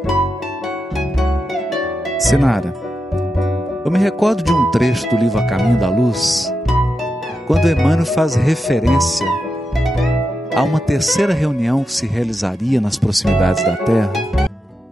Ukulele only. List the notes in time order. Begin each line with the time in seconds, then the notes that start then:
0.04 E4 F#4 A4 C#5
0.38 E4 F#4 C#5
0.60 E4 F#4 A4 C#5
0.93 E4 F#4 C#5
1.16 E4 F#4 A4 C#5
1.48 E4 F#4 C#5
1.69 E4 F#4 A4 C#5
2.02 E4 F#4 C#5
2.25 D4 F#4 B4 D5
2.58 D4 F#4 D5
2.81 D4 F#4 B4 D5
3.12 D4 F#4 D5
3.36 D4 F#4 B4 D5
3.69 D4 F#4 D5
3.91 D4 F#4 B4 D5
4.22 D4 F#4 D5
4.46 E4 G#4 B4 E5
4.79 E4 G#4 E5
5.00 E4 G#4 B4 E5
5.34 E4 G#4 E5
5.56 E4 G#4 B4 E5
5.90 E4 G#4 E5
6.12 E4 G#4 B4 E5
6.44 E4 G#4 E5
6.67 F#4 A4 B4 D#5
6.99 F#4 A4 D#5
7.21 F#4 A4 B4 D#5
7.55 F#4 A4 D#5
7.76 F#4 A4 B4 D#5
8.08 F#4 A4 D#5
8.31 F#4 A4 B4 D#5
8.64 F#4 A4 D#5
8.86 E4 G#4 B4 D5
9.19 E4 G#4 D5
9.42 E4 G#4 B4 D5
9.74 E4 G#4 D5
9.96 E4 G#4 B4 D5
10.28 E4 G#4 D5
10.50 E4 G#4 B4 D5
10.84 E4 G#4 D5
13.24 F#4 G#4 A4 C#5
13.56 F#4 G#4 A4
13.79 F#4 G#4 A4 C#5
14.11 F#4 G#4 A4
14.33 F#4 G#4 A4 C#5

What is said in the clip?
Sinara, eu me recordo de um trecho do livro A Caminho da Luz, quando Emmanuel faz referência a uma terceira reunião que se realizaria nas proximidades da Terra,